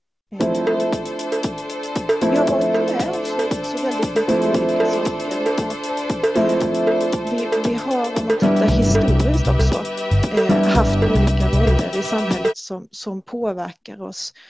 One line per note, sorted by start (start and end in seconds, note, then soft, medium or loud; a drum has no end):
0.40 2.18 F3 medium
0.40 2.18 A3 medium
0.40 2.19 C4 medium
0.40 8.38 D4 medium
0.40 2.19 E4 medium
0.40 8.38 A4 medium
0.40 8.38 C5 medium
0.40 kick loud
0.40 closed hi-hat medium
0.55 closed hi-hat soft
0.67 cowbell medium
0.80 closed hi-hat soft
0.93 kick loud
0.93 closed hi-hat medium
1.05 closed hi-hat soft
1.19 closed hi-hat medium
1.32 closed hi-hat medium
1.32 cowbell medium
1.43 kick loud
1.43 closed hi-hat medium
1.58 closed hi-hat soft
1.70 closed hi-hat medium
1.83 closed hi-hat soft
1.96 kick loud
1.96 closed hi-hat loud
2.09 closed hi-hat soft
2.09 cowbell medium
2.21 2.44 F3 medium
2.21 2.45 A3 medium
2.21 2.45 C4 medium
2.21 2.45 E4 medium
2.21 closed hi-hat medium
2.36 closed hi-hat medium
2.47 4.25 F3 medium
2.47 4.26 A3 medium
2.47 4.26 C4 medium
2.47 4.26 E4 medium
2.47 kick loud
2.47 closed hi-hat loud
2.61 closed hi-hat soft
2.74 cowbell medium
2.88 closed hi-hat soft
2.99 kick loud
2.99 closed hi-hat loud
3.13 closed hi-hat soft
3.25 closed hi-hat medium
3.39 closed hi-hat medium
3.39 cowbell medium
3.51 kick loud
3.51 closed hi-hat medium
3.64 closed hi-hat medium
3.77 closed hi-hat medium
3.91 closed hi-hat medium
4.03 kick loud
4.03 closed hi-hat medium
4.16 closed hi-hat medium
4.16 cowbell medium
4.28 4.51 F3 medium
4.28 4.51 A3 medium
4.28 4.51 C4 medium
4.28 4.52 E4 medium
4.28 closed hi-hat medium
4.42 closed hi-hat soft
4.53 6.32 F3 medium
4.53 6.32 A3 medium
4.53 6.33 C4 medium
4.53 6.33 E4 medium
4.53 kick loud
4.53 closed hi-hat medium
4.69 closed hi-hat soft
4.80 cowbell medium
4.93 closed hi-hat soft
5.05 kick loud
5.05 closed hi-hat medium
5.20 closed hi-hat soft
5.31 closed hi-hat medium
5.46 closed hi-hat medium
5.46 cowbell medium
5.58 kick loud
5.58 closed hi-hat medium
5.70 closed hi-hat medium
5.84 closed hi-hat medium
5.97 closed hi-hat soft
6.10 kick loud
6.10 closed hi-hat medium
6.23 closed hi-hat medium
6.23 cowbell medium
6.35 6.58 F3 medium
6.35 6.58 A3 medium
6.35 6.59 C4 medium
6.35 6.59 E4 medium
6.35 closed hi-hat medium
6.49 closed hi-hat soft
6.60 8.39 F3 medium
6.60 8.39 A3 medium
6.60 8.40 E4 medium
6.60 kick loud
6.60 closed hi-hat medium
6.74 closed hi-hat soft
6.87 cowbell medium
7.01 closed hi-hat medium
7.12 kick loud
7.12 closed hi-hat medium
7.27 closed hi-hat soft
7.38 closed hi-hat medium
7.52 closed hi-hat soft
7.52 cowbell medium
7.64 kick loud
7.64 closed hi-hat loud
7.78 closed hi-hat soft
7.91 closed hi-hat medium
8.04 closed hi-hat soft
8.16 kick loud
8.16 closed hi-hat medium
8.30 closed hi-hat medium
8.30 cowbell medium
8.42 8.65 G3 medium
8.42 8.65 B3 medium
8.42 8.66 D4 medium
8.42 8.66 E4 medium
8.42 12.54 G4 medium
8.42 12.54 B4 medium
8.42 12.54 E5 medium
8.42 closed hi-hat medium
8.56 closed hi-hat soft
8.68 8.82 C2 medium
8.68 10.46 G3 medium
8.68 10.46 B3 medium
8.68 10.47 D4 medium
8.68 10.47 E4 medium
8.68 kick loud
8.68 closed hi-hat medium
8.82 8.98 G1 medium
8.82 closed hi-hat soft
8.95 cowbell medium
9.08 9.39 C2 medium
9.08 closed hi-hat soft
9.20 kick loud
9.20 closed hi-hat medium
9.34 closed hi-hat soft
9.45 9.55 C2 medium
9.45 closed hi-hat medium
9.59 9.67 C2 medium
9.59 closed hi-hat soft
9.59 cowbell medium
9.72 kick loud
9.72 closed hi-hat medium
9.85 closed hi-hat medium
9.97 closed hi-hat medium
10.11 10.19 G1 medium
10.11 closed hi-hat medium
10.23 kick loud
10.23 closed hi-hat medium
10.37 closed hi-hat medium
10.37 cowbell medium
10.49 10.72 G3 medium
10.49 10.72 B3 medium
10.49 10.72 D4 medium
10.49 10.73 E4 medium
10.49 closed hi-hat medium
10.63 closed hi-hat medium
10.74 10.89 C2 medium
10.74 12.53 G3 medium
10.74 12.53 B3 medium
10.74 12.54 D4 medium
10.74 12.54 E4 medium
10.74 kick loud
10.74 closed hi-hat medium
10.89 11.05 G1 medium
10.89 closed hi-hat soft
11.02 cowbell medium
11.15 11.46 C2 medium
11.15 closed hi-hat soft
11.27 kick loud
11.27 closed hi-hat medium
11.40 closed hi-hat soft
11.53 11.62 C2 medium
11.53 closed hi-hat medium
11.67 11.74 C2 loud
11.67 closed hi-hat medium
11.67 cowbell medium
11.79 kick loud
11.79 closed hi-hat medium
11.93 closed hi-hat medium
12.05 closed hi-hat medium
12.18 closed hi-hat medium
12.31 kick loud
12.31 closed hi-hat medium
12.45 closed hi-hat soft
12.45 cowbell medium